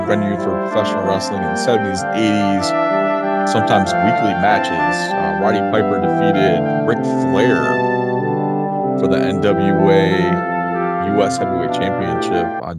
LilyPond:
<<
  \new Staff \with { instrumentName = "Trumpet" } { \time 4/4 \key f \major \tempo 4 = 95 r8 c''4 a''8 g''4 f''4 | e''4 g''8. g''16 f''8. g''16 a''4 | g''8 f''8 e''8 g''8 f''8 g''8 a''4~ | a''4. r8 e''4 g''8 a''8 |
f''2. g''4 | }
  \new Staff \with { instrumentName = "Flugelhorn" } { \time 4/4 \key f \major f'8 e'8 d'8 c'8 bes8 c'8 d'4~ | d'2 a4 c'8 d'8 | r1 | r1 |
a'4 g'8 f'8 e'8 d'8 g'8 f'8 | }
  \new Staff \with { instrumentName = "Euphonium" } { \clef bass \time 4/4 \key f \major f8 g8 a8 f8 g4 d4 | e8 g8 g8 e8 f8 d8 e8 f8 | g4 b4 a4. r8 | g2. g4 |
r1 | }
  \new Staff \with { instrumentName = "Bass trombone" } { \clef bass \time 4/4 \key f \major r1 | r1 | r8 g,4 e8 d4 c4 | b,4 d8. d16 c8. d16 e4 |
f8 f,4 c8 b,4 a,4 | }
>>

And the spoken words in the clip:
venue for professional wrestling in the 70s and 80s. Sometimes weekly matches. Uh, Roddy Piper defeated Ric Flair for the NWA U.S. Heavyweight Championship on